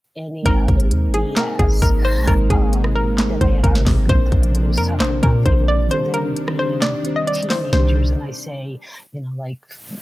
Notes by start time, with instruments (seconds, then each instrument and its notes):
0.43 808-style bass G#1, analog synth pad C3 G#3 A#3 D#4, synth keys G#3 C4 D#4, synth pluck A#4, kick, closed hi-hat
0.47 synth keys A#4 C5
0.68 808-style bass G#1, kick, closed hi-hat
0.80 closed hi-hat
0.91 808-style bass D#2, closed hi-hat
1.08 808-style bass G#1
1.14 synth pluck G#4, closed hi-hat
1.37 synth pluck A#4, snare, clap, closed hi-hat
1.59 808-style bass G#1, synth pluck G#4, kick, closed hi-hat
1.82 808-style bass G#1, synth pluck A#4, kick, closed hi-hat
2.05 synth pluck C5
2.16 808-style bass A#1
2.24 808-style bass G#1, synth keys G#3 C4 D#4, synth pluck A#4, kick, closed hi-hat
2.29 synth keys A#4 C5
2.50 808-style bass G#1, synth pluck G#4, kick, closed hi-hat
2.73 closed hi-hat
2.84 cross-stick
2.96 synth pluck A#4
3.18 snare, clap, closed hi-hat
3.40 808-style bass G#1, synth keys G#3 C4 D#4 A#4 C5, synth pluck C5, kick, closed hi-hat
3.63 808-style bass G#1, synth pluck A#4, kick, closed hi-hat
3.75 snare
3.86 808-style bass G#1, kick, snare, clap, open hi-hat
4.06 808-style bass A#1, synth keys F3 C4 D4, analog synth pad F3 D4, synth pluck C5, kick, closed hi-hat
4.11 synth keys A#4 C5
4.32 808-style bass A#1, kick, closed hi-hat
4.43 closed hi-hat
4.55 closed hi-hat
4.77 808-style bass F2, synth pluck A#4, closed hi-hat
5.00 808-style bass A#1, synth pluck C5, snare, clap, closed hi-hat
5.23 808-style bass A#2, synth pluck A#4, kick, closed hi-hat
5.46 808-style bass A#1, synth pluck C5, kick, closed hi-hat
5.68 synth pluck D5
5.88 synth keys D#3 C4 D4, analog synth pad D#3 G3 D4, synth pluck C5, closed hi-hat
5.93 synth keys G4 C5
6.14 synth pluck A#4, closed hi-hat
6.36 closed hi-hat
6.48 cross-stick
6.59 synth pluck C5
6.82 synth pluck D5, snare, clap, closed hi-hat
7.03 synth keys D#3 C4 D4 G4 C5, closed hi-hat
7.16 synth pluck D#5
7.27 synth pluck D5, closed hi-hat
7.35 closed hi-hat
7.43 closed hi-hat
7.50 synth pluck C5, snare, clap, open hi-hat
7.73 808-style bass C2, analog synth pad C3 D#3 G3 D4, synth keys D#3 D4 G4 C5, synth pluck C5, snare